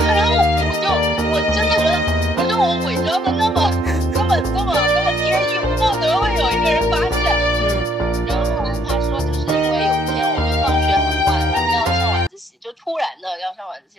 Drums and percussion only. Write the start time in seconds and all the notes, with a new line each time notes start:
0.00 shaker
0.14 shaker
0.42 shaker
0.57 shaker
0.74 shaker
1.03 shaker
1.19 shaker
1.34 shaker
1.62 shaker
1.78 shaker
1.92 shaker
2.08 shaker
2.22 shaker
2.38 shaker
2.52 shaker
2.81 shaker
2.96 shaker
3.12 shaker
3.41 shaker
3.56 shaker
3.72 shaker
4.00 shaker
4.15 shaker
4.29 shaker
4.45 shaker
4.58 shaker
4.74 shaker
4.88 shaker
5.17 shaker
5.32 shaker
5.48 shaker
5.77 shaker
5.93 shaker
6.07 shaker
6.36 shaker
6.51 shaker
6.65 shaker
6.82 shaker
6.96 shaker
7.12 shaker
7.26 shaker
7.54 shaker
7.69 shaker
7.85 shaker
8.14 shaker
8.30 shaker
8.45 shaker
8.74 shaker
8.89 shaker
9.03 shaker
9.20 shaker
9.33 shaker
9.49 shaker
9.64 shaker
9.93 shaker
10.07 shaker
10.23 shaker
10.52 shaker
10.67 shaker
10.82 shaker
11.11 shaker
11.27 shaker
11.41 shaker
11.56 shaker
11.70 shaker
11.86 shaker
12.00 shaker